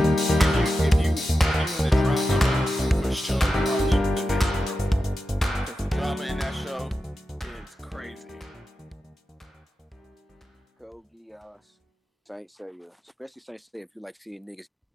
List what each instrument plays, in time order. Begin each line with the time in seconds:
Already playing: electric grand piano G3 A#3 D#4 G4
0.04 analog synth bass D#2, closed hi-hat, tambourine
0.18 open hi-hat, tambourine
0.29 analog synth bass D#2, electric grand piano G3 A#3 D#4 G4, closed hi-hat
0.41 analog synth bass D#2, kick, clap, closed hi-hat
0.54 analog synth bass A#1, closed hi-hat, tambourine
0.66 open hi-hat, tambourine
0.79 analog synth bass D#2, closed hi-hat, tambourine
0.91 analog synth bass D#2, kick, closed hi-hat, tambourine
1.04 analog synth bass D#2, closed hi-hat, tambourine
1.17 open hi-hat, tambourine
1.29 analog synth bass D#2, closed hi-hat, tambourine
1.41 analog synth bass D#2, kick, clap, closed hi-hat
1.54 analog synth bass D#2, closed hi-hat, tambourine
1.67 open hi-hat, tambourine
1.79 analog synth bass D#2, closed hi-hat, tambourine
1.92 analog synth bass C2, electric grand piano C3 G3 C4 D#4 G4, kick, closed hi-hat, tambourine
2.04 analog synth bass C2, closed hi-hat, tambourine
2.16 open hi-hat, tambourine
2.29 analog synth bass G1, electric grand piano C3 G3 C4 D#4 G4, closed hi-hat, tambourine
2.41 analog synth bass C2, kick, clap, closed hi-hat
2.54 analog synth bass C2, closed hi-hat, tambourine
2.66 open hi-hat, tambourine
2.79 analog synth bass C2, closed hi-hat, tambourine
2.91 analog synth bass G1, kick, closed hi-hat
3.04 analog synth bass C2, closed hi-hat, tambourine
3.17 open hi-hat, tambourine
3.29 analog synth bass C2, closed hi-hat, tambourine
3.42 analog synth bass G1, kick, clap, closed hi-hat, tambourine
3.54 analog synth bass G1, electric grand piano C3 G3 C4 D#4 G4, closed hi-hat, tambourine
3.66 open hi-hat, tambourine
3.79 analog synth bass G1, closed hi-hat, tambourine
3.92 analog synth bass G1, electric grand piano G3 D4 F4 G4 A#4, kick, closed hi-hat
4.04 analog synth bass G1, closed hi-hat
4.17 closed hi-hat
4.29 analog synth bass G1, electric grand piano G3 D4 F4 G4 A#4, closed hi-hat
4.41 analog synth bass G1, kick, clap, closed hi-hat
4.54 analog synth bass F1, closed hi-hat
4.67 closed hi-hat
4.79 analog synth bass G1, closed hi-hat
4.92 analog synth bass G1, kick, closed hi-hat
5.04 analog synth bass G1, closed hi-hat
5.17 closed hi-hat
5.29 analog synth bass G1, closed hi-hat
5.41 analog synth bass G1, kick, clap, closed hi-hat
5.54 analog synth bass G1, closed hi-hat
5.66 closed hi-hat
5.79 analog synth bass G1, closed hi-hat
5.91 analog synth bass D2, electric grand piano F#3 A3 D4 F#4, kick, closed hi-hat
6.04 analog synth bass D2, closed hi-hat
6.17 closed hi-hat
6.29 analog synth bass D1, electric grand piano F#3 A3 D4 F#4, closed hi-hat
6.41 analog synth bass D2, kick, clap, closed hi-hat
6.54 analog synth bass D2, closed hi-hat
6.67 closed hi-hat
6.79 analog synth bass D2, closed hi-hat
6.91 analog synth bass D1, kick, closed hi-hat
7.04 analog synth bass D2, closed hi-hat
7.17 closed hi-hat
7.29 analog synth bass D2, closed hi-hat
7.41 analog synth bass D1, kick, clap, closed hi-hat
7.54 analog synth bass D1, closed hi-hat
7.67 closed hi-hat
7.79 analog synth bass D2, closed hi-hat
7.92 analog synth bass D#2, electric grand piano G3 A#3 D#4 G4, kick, closed hi-hat
8.04 analog synth bass D#2, closed hi-hat
8.16 closed hi-hat
8.29 analog synth bass D#2, electric grand piano G3 A#3 D#4 G4, closed hi-hat
8.41 analog synth bass D#2, kick, clap, closed hi-hat
8.54 analog synth bass A#1, closed hi-hat
8.67 closed hi-hat
8.79 analog synth bass D#2, closed hi-hat
8.91 analog synth bass D#2, kick, closed hi-hat
9.04 analog synth bass D#2, closed hi-hat
9.17 closed hi-hat
9.29 analog synth bass D#2, closed hi-hat
9.41 analog synth bass D#2, kick, clap, closed hi-hat
9.54 analog synth bass D#2, closed hi-hat
9.67 closed hi-hat
9.79 analog synth bass D#2, closed hi-hat
9.92 analog synth bass C2, electric grand piano C3 G3 C4 D#4 G4, kick, closed hi-hat
10.04 analog synth bass C2, closed hi-hat
10.17 closed hi-hat
10.29 analog synth bass G1, electric grand piano C3 G3 C4 D#4 G4, closed hi-hat
10.41 analog synth bass C2, kick, clap, closed hi-hat
10.54 analog synth bass C2, closed hi-hat
10.67 closed hi-hat
10.79 analog synth bass C2, closed hi-hat
10.92 analog synth bass D1, kick, closed hi-hat
11.04 analog synth bass D2, closed hi-hat
11.17 closed hi-hat
11.29 analog synth bass D2, closed hi-hat
11.41 analog synth bass D1, kick, clap, closed hi-hat
11.54 analog synth bass A1, electric grand piano F#3 A3 D4 F#4, closed hi-hat
11.66 closed hi-hat
11.79 analog synth bass D1, closed hi-hat